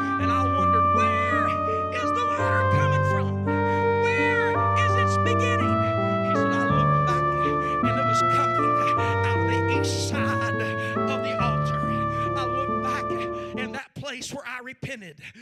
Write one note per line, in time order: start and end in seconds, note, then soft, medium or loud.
0.00 0.15 G2 soft
0.00 0.23 G3 soft
0.00 0.22 A3 soft
0.00 0.22 C#4 soft
0.00 0.22 E4 soft
0.00 0.19 G4 soft
0.19 2.35 F#2 soft
0.19 1.32 D5 medium
0.58 1.17 F#3 soft
0.94 1.52 A3 soft
1.31 1.89 D4 soft
1.31 2.04 D#5 medium
1.68 2.25 A4 soft
2.02 2.39 D4 soft
2.02 2.37 D5 medium
2.38 4.50 G2 soft
2.38 3.18 C5 medium
2.74 3.32 D3 soft
3.10 3.68 G3 soft
3.46 4.04 D4 soft
3.46 4.57 A#4 medium
3.83 4.40 A#4 soft
4.18 4.54 D4 soft
4.54 5.59 G2 soft
4.54 5.63 D5 medium
4.89 5.47 G3 soft
5.25 5.58 E4 soft
5.25 5.59 A#4 soft
5.61 6.66 A2 soft
5.61 6.37 E5 medium
5.98 6.55 G3 soft
6.34 6.66 C#4 soft
6.34 6.67 A4 soft
6.34 6.71 C#5 medium
6.70 7.80 D2 soft
6.70 7.82 D5 medium
7.08 7.69 F3 soft
7.44 7.79 D4 soft
7.44 7.79 A4 soft
7.83 8.93 A#2 soft
7.83 8.61 E5 medium
8.20 8.81 F3 soft
8.58 8.93 D4 soft
8.58 8.93 A4 soft
8.58 8.97 D5 medium
8.97 10.09 G2 soft
8.97 9.83 A#4 soft
9.36 9.97 E3 soft
9.74 10.09 D4 soft
9.74 10.09 G4 soft
10.13 11.36 A2 soft
10.13 10.98 C#5 soft
10.53 10.94 A3 soft
10.96 11.36 A3 soft
10.96 11.36 G4 soft
10.96 11.41 E5 soft
11.40 13.78 D2 soft
11.40 13.55 D5 soft
11.83 12.52 A2 soft
12.26 12.94 F3 soft
12.68 13.37 A3 soft
13.10 13.78 F4 soft
13.54 13.78 A3 soft